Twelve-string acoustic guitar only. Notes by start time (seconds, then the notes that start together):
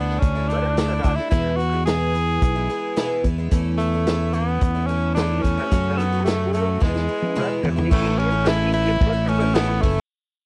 Already playing: D3 A3 D4 E4
0.35 A3 D4 E4
0.50 D3 A3 D4 E4
0.77 D3 A3 D4 E4
1.03 D3 A3 D4 E4
1.18 A3 D4 E4
1.31 E2 B2 E3 G#3 B3 E4
1.59 E3 G#3 B3 E4
1.72 E3 G#3 B3 E4
1.86 E2 B2 E3 G#3 B3 E4
2.13 E3 G#3 B3 E4
2.55 E3 G#3 B3 E4
2.69 E3 G#3 B3 E4
2.96 E2 B2 E3 G#3 B3 E4
3.24 E3 G#3 B3 E4
3.38 E3 G#3 B3 E4
3.51 E3 A3 C#4 E4
3.80 E3 A3 C#4 E4
3.94 A3 C#4 E4
4.07 E3 A3 C#4 E4
4.33 E3 A3 C#4 E4
4.75 A3 C#4 E4
4.88 E3 A3 C#4 E4
5.16 E3 A3 C#4 E4
5.43 E3 A3 C#4 E4
5.57 A3 C#4 E4
5.71 F#2 C#3 F#3 A3 C#4 F#4
5.98 F#3 A3 C#4 F#4
6.13 F#3 A3 C#4 F#4
6.26 F#2 C#3 F#3 A3 C#4 F#4
6.53 F#3 A3 C#4 F#4
6.80 E2 B2 E3 G#3 B3 E4
6.94 E3 G#3 B3 E4
7.08 E3 G#3 B3 E4
7.35 E2 B2 E3 G#3 B3 E4
7.63 E3 G#3 B3 E4
7.76 E3 G#3 B3 E4
7.91 A2 E3 A3 C#4 E4
8.05 A3 C#4 E4
8.31 A3 C#4 E4
8.45 A2 E3 A3 C#4 E4
8.72 E3 A3 C#4 E4
8.85 A3 C#4 E4
9.13 A3 C#4 E4
9.27 E3 A3 C#4 E4
9.40 A3 C#4 E4
9.55 A2 E3 A3 C#4 E4
9.69 A3 C#4 E4
9.83 E3 A3 C#4 E4